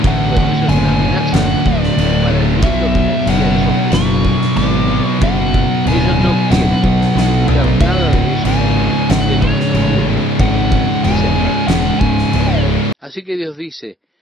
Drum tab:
CC |x---x---x---x---|x---x---x---x---|x---x---x-------|x---x---x---x---|
SD |--------o--o----|--------o--o----|--------o--oo---|--------o--o----|
T2 |----------------|----------------|--------------o-|----------------|
FT |----------------|----------------|---------------o|----------------|
BD |o-o-------o-----|o-o-------o-----|o-o-------o-----|o-o-------o-----|

CC |x---x---x---x---|
SD |--------o--o----|
T2 |----------------|
FT |----------------|
BD |o-o-------o-----|